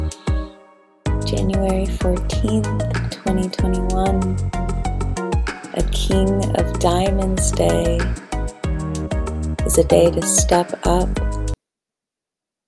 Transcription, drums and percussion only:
0.12 closed hi-hat medium
0.12 shaker medium
0.27 kick loud
0.27 shaker medium
1.06 kick loud
1.06 high bongo medium
1.06 shaker medium
1.22 shaker medium
1.37 closed hi-hat medium
1.37 shaker medium
1.54 kick loud
1.54 shaker medium
1.69 cross-stick loud
1.69 shaker medium
1.85 shaker soft
2.01 kick loud
2.01 closed hi-hat medium
2.01 high bongo medium
2.01 shaker medium
2.17 cross-stick medium
2.17 shaker medium
2.32 kick medium
2.32 high bongo medium
2.32 shaker medium
2.48 cross-stick medium
2.48 shaker medium
2.64 closed hi-hat medium
2.64 shaker medium
2.80 high bongo medium
2.80 shaker medium
2.95 cross-stick loud
2.95 clap loud
2.95 high bongo medium
2.95 shaker medium
3.11 high bongo medium
3.11 shaker medium
3.27 closed hi-hat medium
3.27 low bongo medium
3.27 shaker soft
3.43 shaker medium
3.59 kick loud
3.59 high bongo medium
3.59 shaker medium
3.74 shaker medium
3.90 closed hi-hat medium
3.90 shaker medium
4.06 kick medium
4.06 shaker medium
4.22 cross-stick medium
4.22 shaker medium
4.38 shaker soft
4.53 closed hi-hat medium
4.53 high bongo medium
4.53 shaker medium
4.69 cross-stick medium
4.69 shaker medium
4.85 high bongo medium
4.85 shaker medium
5.01 cross-stick medium
5.01 shaker medium
5.17 closed hi-hat medium
5.17 shaker medium
5.32 kick loud
5.32 high bongo medium
5.32 shaker medium
5.48 cross-stick loud
5.48 clap loud
5.48 high bongo medium
5.48 shaker medium
5.64 high bongo medium
5.64 shaker medium
5.80 closed hi-hat medium
5.80 low bongo medium
5.80 shaker soft
5.95 shaker medium
6.11 kick loud
6.11 high bongo medium
6.11 shaker medium
6.27 shaker medium
6.43 closed hi-hat medium
6.43 shaker medium
6.59 kick loud
6.59 shaker medium
6.74 cross-stick medium
6.74 shaker medium
6.90 shaker soft
7.06 kick medium
7.06 closed hi-hat medium
7.06 high bongo medium
7.06 shaker medium
7.22 cross-stick medium
7.22 shaker medium
7.37 kick loud
7.37 high bongo medium
7.37 shaker medium
7.53 cross-stick medium
7.53 shaker medium
7.69 closed hi-hat medium
7.69 shaker medium
7.85 high bongo medium
7.85 shaker medium
8.01 cross-stick loud
8.01 clap loud
8.01 high bongo medium
8.01 shaker medium
8.16 high bongo medium
8.16 shaker medium
8.32 closed hi-hat medium
8.32 low bongo medium
8.32 shaker soft
8.48 shaker medium
8.64 kick loud
8.64 high bongo medium
8.64 shaker medium
8.79 shaker medium
8.95 closed hi-hat medium
8.95 shaker medium
9.11 kick medium
9.11 shaker medium
9.27 cross-stick loud
9.27 shaker medium
9.43 shaker medium
9.59 kick loud
9.59 closed hi-hat medium
9.59 high bongo medium
9.59 shaker medium
9.74 cross-stick medium
9.74 shaker medium
9.90 high bongo medium
9.90 shaker medium
10.06 cross-stick medium
10.06 shaker medium
10.22 closed hi-hat medium
10.22 shaker medium
10.38 kick loud
10.38 high bongo medium
10.38 shaker medium
10.53 cross-stick loud
10.53 clap loud
10.53 high bongo medium
10.53 shaker medium
10.69 high bongo medium
10.69 shaker medium
10.85 cross-stick medium
10.85 closed hi-hat medium
10.85 low bongo medium
10.85 shaker soft
11.01 shaker medium
11.16 kick loud
11.16 high bongo medium
11.16 shaker medium
11.32 shaker medium
11.48 closed hi-hat medium
11.48 shaker medium

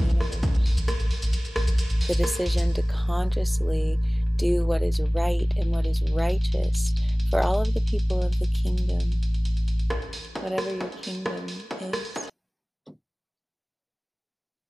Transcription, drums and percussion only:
0.10 closed hi-hat medium
0.10 shaker soft
0.20 cross-stick medium
0.20 open hi-hat loud
0.32 closed hi-hat medium
0.32 shaker medium
0.43 kick loud
0.43 closed hi-hat medium
0.43 ride medium
0.43 shaker medium
0.55 closed hi-hat medium
0.55 shaker soft
0.66 open hi-hat loud
0.77 closed hi-hat soft
0.77 shaker medium
0.88 cross-stick medium
0.88 closed hi-hat medium
0.88 ride medium
0.88 shaker medium
1.00 closed hi-hat medium
1.00 shaker soft
1.11 open hi-hat loud
1.22 open hi-hat medium
1.22 shaker medium
1.33 closed hi-hat medium
1.33 ride medium
1.33 shaker medium
1.45 closed hi-hat medium
1.45 shaker soft
1.56 cross-stick medium
1.56 open hi-hat loud
1.68 closed hi-hat medium
1.68 shaker medium
1.78 closed hi-hat medium
1.78 ride medium
1.78 shaker medium
1.90 closed hi-hat medium
1.90 shaker soft
2.01 open hi-hat loud
2.13 closed hi-hat medium
2.13 shaker medium
2.23 cross-stick medium
2.23 closed hi-hat medium
2.23 ride medium
2.23 shaker medium
2.35 closed hi-hat medium
2.35 shaker soft
2.46 open hi-hat loud
2.58 closed hi-hat medium
2.58 shaker medium
2.69 closed hi-hat medium
2.80 closed hi-hat medium
2.91 closed hi-hat medium
3.03 closed hi-hat medium
3.14 closed hi-hat medium
3.25 closed hi-hat medium
3.36 closed hi-hat medium
3.48 closed hi-hat medium
3.59 closed hi-hat medium
3.70 closed hi-hat medium
3.81 closed hi-hat medium
3.93 closed hi-hat medium
4.04 closed hi-hat medium
4.16 closed hi-hat medium
4.26 closed hi-hat medium
4.38 closed hi-hat medium
4.49 closed hi-hat medium
4.61 closed hi-hat medium
4.72 closed hi-hat medium
4.83 closed hi-hat medium
4.94 closed hi-hat medium
5.06 closed hi-hat medium
5.17 closed hi-hat medium
5.28 closed hi-hat medium
5.39 closed hi-hat medium
5.51 closed hi-hat medium
5.62 closed hi-hat medium
5.73 closed hi-hat medium
5.84 closed hi-hat medium
5.96 closed hi-hat medium
6.07 closed hi-hat medium
6.19 closed hi-hat medium
6.29 closed hi-hat medium
6.41 closed hi-hat medium
6.52 closed hi-hat medium
6.64 closed hi-hat medium
6.75 closed hi-hat medium
6.86 closed hi-hat medium
6.97 closed hi-hat medium
7.09 closed hi-hat medium
7.20 closed hi-hat medium
7.31 closed hi-hat medium
7.42 closed hi-hat medium
7.54 closed hi-hat medium
7.65 closed hi-hat medium
7.76 closed hi-hat medium
7.87 closed hi-hat medium
7.99 closed hi-hat medium
8.10 closed hi-hat medium
8.22 closed hi-hat medium
8.32 closed hi-hat medium
8.44 closed hi-hat soft
8.55 closed hi-hat medium
8.67 closed hi-hat soft
8.78 closed hi-hat medium
8.89 closed hi-hat medium
9.00 closed hi-hat medium
9.12 closed hi-hat medium
9.23 closed hi-hat medium
9.34 closed hi-hat soft
9.45 closed hi-hat medium
9.57 closed hi-hat soft
9.68 closed hi-hat medium
9.79 closed hi-hat soft
9.90 kick loud
9.90 cross-stick medium
9.90 closed hi-hat medium
10.02 closed hi-hat medium
10.13 open hi-hat loud
10.25 closed hi-hat medium
10.35 kick loud
10.35 closed hi-hat medium
10.47 closed hi-hat medium
10.58 cross-stick medium
10.58 open hi-hat loud
10.70 closed hi-hat medium
10.81 kick loud
10.81 closed hi-hat medium
10.92 closed hi-hat medium
11.03 open hi-hat loud
11.15 closed hi-hat medium
11.26 kick loud
11.26 cross-stick medium
11.26 closed hi-hat medium
11.37 closed hi-hat medium
11.48 open hi-hat loud
11.60 closed hi-hat medium
11.71 kick loud
11.71 closed hi-hat medium
11.82 closed hi-hat medium
11.93 cross-stick medium
11.93 open hi-hat loud
12.05 open hi-hat medium
12.16 kick loud
12.16 closed hi-hat medium

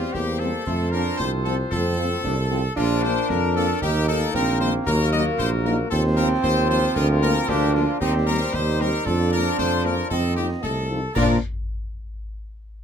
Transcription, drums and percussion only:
0.14 concert bass drum medium
0.14 snare medium
0.28 snare medium
0.41 snare medium
0.67 concert bass drum loud
0.67 snare medium
0.67 crash soft
0.93 snare medium
1.20 concert bass drum medium
1.20 snare medium
1.46 snare medium
1.72 concert bass drum medium
1.72 snare medium
2.25 concert bass drum medium
2.25 snare medium
2.77 concert bass drum loud
2.77 snare medium
2.77 crash medium
3.03 snare medium
3.29 concert bass drum medium
3.29 snare medium
3.56 snare medium
3.82 concert bass drum medium
3.82 snare medium
4.34 concert bass drum medium
4.34 snare medium
4.47 snare medium
4.61 snare medium
4.87 concert bass drum loud
4.87 snare medium
4.87 crash soft
5.13 snare medium
5.39 concert bass drum medium
5.39 snare medium
5.65 snare medium
5.92 concert bass drum medium
5.92 snare medium
6.44 concert bass drum medium
6.44 snare medium
6.57 snare medium
6.70 snare medium
6.96 concert bass drum medium
6.96 snare medium
6.96 crash soft
7.22 snare medium
7.48 concert bass drum loud
7.48 snare medium
7.75 snare medium
8.01 concert bass drum loud
8.01 snare medium
8.54 concert bass drum medium
8.54 snare medium
8.67 snare medium
8.80 snare medium
9.06 concert bass drum loud
9.06 snare medium
9.06 crash soft
9.32 snare medium
9.58 concert bass drum medium
9.58 snare medium
9.85 snare medium
10.11 concert bass drum medium
10.11 snare medium
10.63 concert bass drum medium
10.63 snare medium
11.16 concert bass drum loud
11.16 snare loud
11.16 crash medium

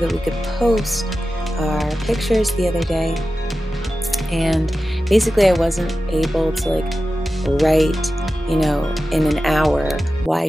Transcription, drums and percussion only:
0.10 kick loud
0.10 closed hi-hat medium
0.32 snare soft
0.44 closed hi-hat medium
0.78 snare loud
0.78 closed hi-hat medium
1.12 closed hi-hat medium
1.46 closed hi-hat medium
1.80 snare medium
1.80 closed hi-hat medium
1.91 snare medium
1.91 closed hi-hat medium
2.00 snare medium
2.00 closed hi-hat medium
2.07 snare medium
2.07 closed hi-hat medium
2.14 snare loud
2.14 closed hi-hat medium
2.34 closed hi-hat soft
2.48 closed hi-hat medium
2.82 kick loud
2.82 closed hi-hat medium
3.16 snare soft
3.16 closed hi-hat medium
3.50 snare loud
3.50 closed hi-hat medium
3.72 snare soft
3.85 closed hi-hat medium
4.19 snare loud
4.19 closed hi-hat medium
4.53 closed hi-hat medium
4.73 snare loud
4.73 closed hi-hat medium
5.07 closed hi-hat medium
5.21 snare loud
5.21 closed hi-hat medium
5.41 snare loud
5.41 closed hi-hat medium
5.55 kick loud
5.55 closed hi-hat medium
5.77 snare medium
5.89 closed hi-hat medium
6.23 snare loud
6.23 closed hi-hat medium
6.57 closed hi-hat medium
6.92 closed hi-hat medium
7.26 open hi-hat medium
7.46 kick loud
7.59 snare loud
7.59 closed hi-hat medium
7.80 closed hi-hat soft
7.94 closed hi-hat medium
8.28 kick loud
8.28 closed hi-hat medium
8.63 snare soft
8.63 closed hi-hat medium
8.97 snare loud
8.97 closed hi-hat medium
9.19 snare soft
9.31 closed hi-hat medium
9.65 kick loud
9.65 closed hi-hat medium
9.99 closed hi-hat medium

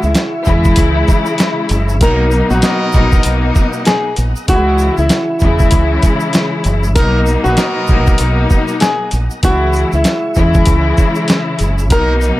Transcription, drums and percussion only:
0.03 shaker soft
0.15 snare loud
0.15 closed hi-hat medium
0.15 shaker medium
0.45 shaker medium
0.47 kick medium
0.47 shaker medium
0.65 kick medium
0.65 shaker medium
0.76 kick loud
0.76 closed hi-hat loud
0.76 shaker medium
1.08 kick loud
1.08 shaker medium
1.26 shaker soft
1.38 snare loud
1.38 closed hi-hat medium
1.38 shaker medium
1.69 closed hi-hat medium
1.69 shaker soft
1.71 shaker soft
1.89 shaker soft
2.01 kick loud
2.01 closed hi-hat loud
2.01 shaker medium
2.31 shaker medium
2.33 shaker soft
2.50 shaker soft
2.62 snare loud
2.62 closed hi-hat medium
2.62 shaker medium
2.92 shaker medium
2.94 kick medium
2.94 shaker medium
3.12 kick medium
3.12 shaker medium
3.23 closed hi-hat loud
3.23 shaker medium
3.55 kick loud
3.55 shaker medium
3.73 shaker soft
3.85 snare loud
3.85 closed hi-hat medium
3.85 shaker medium
4.16 closed hi-hat medium
4.16 shaker soft
4.18 shaker soft
4.36 shaker soft
4.48 kick loud
4.48 closed hi-hat loud
4.48 shaker medium
4.78 shaker medium
4.81 shaker medium
4.97 shaker soft
5.09 snare loud
5.09 closed hi-hat medium
5.09 shaker medium
5.40 shaker medium
5.42 kick medium
5.42 shaker medium
5.59 kick medium
5.59 shaker medium
5.71 kick loud
5.71 closed hi-hat loud
5.71 shaker medium
6.02 kick loud
6.02 closed hi-hat medium
6.02 shaker medium
6.20 shaker medium
6.33 snare loud
6.33 closed hi-hat medium
6.33 shaker medium
6.64 closed hi-hat soft
6.64 shaker medium
6.66 shaker soft
6.83 shaker soft
6.96 kick loud
6.96 closed hi-hat loud
6.96 shaker medium
7.26 shaker medium
7.28 shaker soft
7.45 shaker soft
7.57 snare loud
7.57 closed hi-hat medium
7.57 shaker medium
7.87 shaker medium
7.89 kick medium
7.89 shaker medium
8.07 kick medium
8.07 shaker medium
8.18 closed hi-hat loud
8.18 shaker medium
8.50 kick loud
8.50 shaker medium
8.68 shaker medium
8.80 snare loud
8.80 closed hi-hat medium
8.80 shaker medium
9.11 closed hi-hat soft
9.11 shaker medium
9.13 shaker soft
9.31 shaker soft
9.43 kick loud
9.43 closed hi-hat loud
9.43 shaker medium
9.73 shaker medium
9.76 shaker soft
9.92 shaker soft
10.04 snare loud
10.04 closed hi-hat medium
10.04 shaker medium
10.35 shaker medium
10.37 kick medium
10.37 shaker medium
10.54 kick medium
10.54 shaker medium
10.66 kick loud
10.66 closed hi-hat loud
10.66 shaker medium
10.97 kick loud
10.97 shaker medium
11.15 shaker medium
11.28 snare loud
11.28 closed hi-hat medium
11.28 shaker medium
11.59 closed hi-hat medium
11.59 shaker medium
11.61 shaker soft
11.78 shaker medium
11.90 kick loud
11.90 closed hi-hat loud
11.90 shaker medium
12.21 shaker medium
12.23 shaker soft

